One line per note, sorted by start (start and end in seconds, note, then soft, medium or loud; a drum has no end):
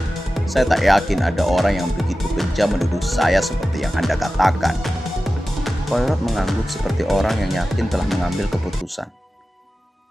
0.00 8.81 E3 medium
0.00 0.28 B4 loud
0.06 0.12 E1 medium
0.06 0.15 E3 medium
0.06 cross-stick soft
0.06 closed hi-hat soft
0.16 0.20 E3 medium
0.16 open hi-hat medium
0.26 0.32 E1 medium
0.26 cross-stick soft
0.26 closed hi-hat medium
0.36 0.42 E3 medium
0.36 0.42 A4 loud
0.36 kick loud
0.36 closed hi-hat medium
0.47 0.50 F#3 medium
0.47 0.52 B3 medium
0.57 0.63 E1 loud
0.57 0.66 E3 medium
0.57 0.62 B4 loud
0.57 cross-stick medium
0.57 open hi-hat loud
0.67 0.73 E2 medium
0.67 0.73 B3 medium
0.67 0.76 E4 loud
0.67 closed hi-hat medium
0.77 0.83 E3 medium
0.77 0.83 B3 medium
0.77 kick loud
0.77 cross-stick soft
0.77 clap loud
0.77 closed hi-hat medium
0.87 0.93 E1 medium
0.87 0.93 E3 medium
0.87 0.93 B3 medium
0.87 closed hi-hat soft
0.98 1.07 E3 medium
0.98 1.03 C5 medium
0.98 open hi-hat loud
1.08 1.14 E1 medium
1.08 1.13 B3 medium
1.08 closed hi-hat medium
1.18 1.24 B3 medium
1.18 1.24 A4 medium
1.18 kick loud
1.18 closed hi-hat medium
1.28 1.32 F#3 medium
1.28 1.34 B3 medium
1.28 cross-stick medium
1.38 1.44 E2 loud
1.38 1.47 E3 medium
1.38 1.91 A4 loud
1.38 open hi-hat loud
1.49 1.54 B1 medium
1.49 1.52 B3 medium
1.49 cross-stick soft
1.49 closed hi-hat medium
1.59 1.65 E4 loud
1.59 kick loud
1.59 clap loud
1.59 closed hi-hat medium
1.69 1.75 E1 medium
1.69 1.78 E3 medium
1.69 cross-stick soft
1.69 closed hi-hat soft
1.79 1.83 E3 medium
1.79 open hi-hat loud
1.89 1.95 E1 medium
1.89 closed hi-hat medium
2.00 2.06 E3 medium
2.00 2.05 B4 loud
2.00 kick loud
2.00 cross-stick medium
2.00 closed hi-hat medium
2.10 2.13 F#3 medium
2.10 2.15 E4 medium
2.20 2.26 E1 loud
2.20 2.29 E3 medium
2.20 2.26 B4 medium
2.20 cross-stick soft
2.20 open hi-hat loud
2.30 2.36 E1 medium
2.30 2.36 E4 medium
2.30 2.39 E4 loud
2.30 closed hi-hat medium
2.40 2.46 E3 medium
2.40 2.46 E4 medium
2.40 kick loud
2.40 cross-stick soft
2.40 clap loud
2.40 closed hi-hat medium
2.51 2.56 E1 medium
2.51 2.57 E3 medium
2.51 2.56 E4 medium
2.51 closed hi-hat soft
2.61 2.70 E3 medium
2.61 2.66 D5 medium
2.61 open hi-hat loud
2.71 2.77 E1 medium
2.71 2.77 E4 medium
2.71 cross-stick medium
2.71 closed hi-hat medium
2.81 2.87 B3 medium
2.81 2.87 B4 medium
2.81 kick loud
2.81 closed hi-hat medium
2.91 2.95 F#3 medium
2.91 2.97 E4 medium
2.91 cross-stick soft
3.02 3.07 F#1 loud
3.02 3.11 E3 medium
3.02 3.55 B4 loud
3.02 open hi-hat loud
3.12 3.18 F#1 medium
3.12 3.15 B3 medium
3.12 cross-stick soft
3.12 closed hi-hat medium
3.22 3.28 E4 loud
3.22 kick loud
3.22 clap loud
3.22 closed hi-hat medium
3.32 3.38 E1 medium
3.32 3.41 E3 medium
3.32 closed hi-hat soft
3.43 3.46 E3 medium
3.43 cross-stick medium
3.43 open hi-hat loud
3.53 3.59 E1 medium
3.53 closed hi-hat medium
3.63 3.69 E3 medium
3.63 3.68 B4 loud
3.63 kick loud
3.63 cross-stick soft
3.63 closed hi-hat medium
3.73 3.77 F#3 medium
3.73 3.79 E4 medium
3.73 closed hi-hat soft
3.83 3.89 E1 loud
3.83 3.92 E3 medium
3.83 3.89 B4 medium
3.83 cross-stick soft
3.83 open hi-hat loud
3.93 3.99 E2 medium
3.93 3.99 E4 medium
3.93 4.02 E4 loud
3.93 closed hi-hat medium
4.04 4.10 E3 medium
4.04 4.09 E4 medium
4.04 kick loud
4.04 clap loud
4.04 closed hi-hat medium
4.14 4.20 E1 medium
4.14 4.20 E3 medium
4.14 4.19 E4 medium
4.14 cross-stick medium
4.14 closed hi-hat soft
4.24 4.33 E3 medium
4.24 4.30 E5 medium
4.24 open hi-hat loud
4.34 4.40 E1 medium
4.34 4.40 E4 medium
4.34 cross-stick soft
4.34 closed hi-hat soft
4.45 4.51 B3 medium
4.45 4.50 F#5 medium
4.45 kick loud
4.45 closed hi-hat medium
4.55 4.58 F#3 medium
4.55 4.60 E4 medium
4.55 cross-stick soft
4.65 4.71 E2 loud
4.65 4.74 E3 loud
4.65 5.18 F#5 loud
4.65 open hi-hat loud
4.75 4.81 E1 medium
4.75 4.81 E3 medium
4.75 closed hi-hat medium
4.85 4.89 F#3 loud
4.85 kick loud
4.85 cross-stick medium
4.85 clap loud
4.85 closed hi-hat medium
4.96 5.01 E2 medium
4.96 4.99 E3 medium
4.96 closed hi-hat soft
5.06 5.09 E3 loud
5.06 cross-stick soft
5.06 open hi-hat loud
5.16 5.22 D1 medium
5.16 5.20 F#4 medium
5.16 closed hi-hat soft
5.26 5.32 D3 medium
5.26 5.32 A4 loud
5.26 kick loud
5.26 closed hi-hat medium
5.26 ride medium
5.36 5.40 E3 medium
5.36 5.42 D4 medium
5.36 cross-stick soft
5.47 5.52 D1 loud
5.47 5.56 D3 medium
5.47 5.52 B4 medium
5.47 open hi-hat loud
5.47 ride medium
5.57 5.63 D1 medium
5.57 5.62 D4 medium
5.57 5.66 D4 loud
5.57 closed hi-hat medium
5.67 5.73 D3 medium
5.67 5.73 D4 medium
5.67 kick loud
5.67 cross-stick medium
5.67 clap loud
5.67 closed hi-hat medium
5.67 ride medium
5.77 5.83 D1 medium
5.77 5.83 D3 medium
5.77 5.83 D4 medium
5.77 closed hi-hat soft
5.87 5.91 D3 loud
5.87 5.93 C#5 medium
5.87 cross-stick soft
5.87 open hi-hat loud
5.87 ride medium
5.98 6.03 D1 medium
5.98 6.03 D4 medium
5.98 closed hi-hat medium
6.08 6.14 A3 medium
6.08 6.13 A4 medium
6.08 kick loud
6.08 cross-stick soft
6.08 closed hi-hat medium
6.08 ride medium
6.18 6.22 E3 medium
6.18 6.24 D4 medium
6.28 6.34 E1 loud
6.28 6.37 D3 medium
6.28 6.81 A4 loud
6.28 open hi-hat loud
6.28 ride medium
6.38 6.44 E1 medium
6.38 6.42 A3 medium
6.38 cross-stick medium
6.38 closed hi-hat medium
6.49 6.55 D4 loud
6.49 kick loud
6.49 clap loud
6.49 closed hi-hat medium
6.49 ride medium
6.59 6.65 D1 medium
6.59 6.68 D3 medium
6.59 cross-stick soft
6.59 closed hi-hat soft
6.69 6.73 D3 medium
6.69 open hi-hat medium
6.69 ride medium
6.79 6.85 D1 medium
6.79 cross-stick soft
6.79 closed hi-hat soft
6.89 6.95 D3 medium
6.89 6.95 A4 loud
6.89 kick loud
6.89 closed hi-hat medium
6.89 ride medium
7.00 7.03 E3 medium
7.00 7.05 D4 medium
7.10 7.16 D1 medium
7.10 7.19 D3 medium
7.10 7.15 B4 loud
7.10 cross-stick medium
7.10 open hi-hat loud
7.10 ride medium
7.20 7.26 D2 medium
7.20 7.26 D4 medium
7.20 7.29 D4 loud
7.20 closed hi-hat medium
7.30 7.36 D3 medium
7.30 7.36 D4 medium
7.30 kick loud
7.30 cross-stick soft
7.30 clap loud
7.30 closed hi-hat medium
7.30 ride medium
7.40 7.46 D1 medium
7.40 7.46 D3 medium
7.40 7.46 D4 medium
7.40 closed hi-hat soft
7.51 7.54 D3 loud
7.51 7.56 C#5 medium
7.51 open hi-hat medium
7.51 ride medium
7.61 7.67 D1 medium
7.61 7.66 D4 medium
7.61 closed hi-hat medium
7.71 7.77 A3 medium
7.71 7.77 A4 medium
7.71 kick loud
7.71 closed hi-hat medium
7.71 ride medium
7.81 7.85 E3 medium
7.81 7.87 D4 medium
7.81 cross-stick medium
7.91 7.97 D2 loud
7.91 8.00 D3 medium
7.91 8.45 A4 loud
7.91 open hi-hat loud
7.91 ride medium
8.02 8.07 A1 medium
8.02 8.05 A3 medium
8.02 cross-stick soft
8.02 closed hi-hat medium
8.12 8.18 D4 loud
8.12 kick loud
8.12 clap loud
8.12 closed hi-hat medium
8.12 ride medium
8.22 8.28 D1 medium
8.22 8.31 D3 medium
8.22 cross-stick soft
8.22 closed hi-hat soft
8.32 8.36 D3 medium
8.32 open hi-hat medium
8.32 ride medium
8.42 8.48 D1 medium
8.42 closed hi-hat medium
8.53 8.59 D3 medium
8.53 8.58 B4 loud
8.53 kick loud
8.53 cross-stick medium
8.53 closed hi-hat medium
8.53 ride medium
8.63 8.66 E3 medium
8.63 8.69 D4 medium
8.73 8.79 D1 loud
8.73 8.81 D3 medium
8.73 8.79 C#5 loud
8.73 cross-stick soft
8.73 open hi-hat loud
8.73 ride medium